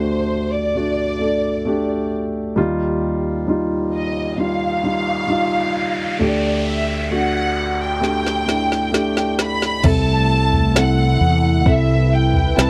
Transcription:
Already playing: D2 D3 A3 D4 F#4 G4 C5
0.53 D5
0.75 A3 D4 F#4
1.19 A3 D4 A4
1.65 A3 D4 G4
2.56 D#2 D#3 G3 D#4 F4, noise sweep
3.47 G3 D#4 F4
3.95 D#5
4.37 G3 D#4 F4
4.42 F5
4.83 G3 D#4 F4
5.27 G3 D#4 F4
6.19 D2 D3 A3 D4 G4 D5
6.68 E5
7.10 A3 D4 F#4 F#5
7.82 G5
8.00 A3 D4 G4, snare
8.26 snare
8.45 A3 D4 E4, snare
8.72 snare
8.92 A3 D4 G4, snare
9.17 snare
9.39 B5, snare
9.62 snare
9.83 C2 C3 A3 C4 E4 A4 A5, kick, floor tom, crash
10.52 floor tom
10.74 C4 E4 A4, snare
10.78 F#5
11.21 E2
11.65 C2 C4 E4 A4 B4, kick
11.69 E5
12.14 G5
12.34 floor tom
12.56 C2 C4 E4 B4 A5, snare

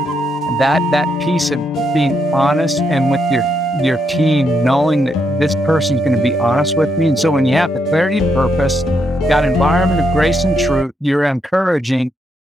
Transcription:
Already playing: A#4
0.05 D3 C6
0.12 A#5
0.41 A#5
0.73 F3
1.06 D4
1.40 D3
1.74 A#4 F5
2.09 F3 D5
2.43 D4
2.77 F3 F5
3.44 C4
3.79 F4 D5
4.12 F3
4.46 A4 D5
4.67 C5
4.80 C4 C5
5.14 G2 D#5
5.20 D5
5.48 G2
6.16 G3
6.50 D4
6.84 G2
7.18 A4
7.52 G3
7.85 D4 D5
8.19 F1 F3 A4 C5
8.53 C4
8.86 F1 C4
9.21 A4 D#5
9.54 F1 F3 F5
9.88 C4
10.22 C4 D5
10.56 F4

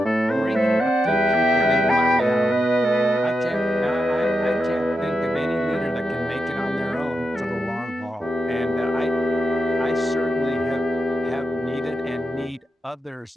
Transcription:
0.05 A2 A3 A4
0.30 C4 C5
0.55 A3 A4 C5 E5
0.80 C4 C5 D5 F#5
1.06 E2 G3 B4 E5 G5
1.34 B3 G4
1.62 G3 B4
1.90 B3 G4 G5 B5
2.20 B2 A3 A4 B4 D#5
2.52 B3 B4
2.83 A3 A4
3.17 B3 B4
3.50 E2 G3 G4 B4 D#5
3.87 B3 E4
4.24 G3 G4
4.60 B3 E4
4.96 G3 E4 B4 E5
5.36 B3 F#4
5.74 G3 G4
6.13 B3
6.53 G3
6.94 B3 B4
7.35 G3 A4
7.78 B3
8.20 E2 B3 G4 E5

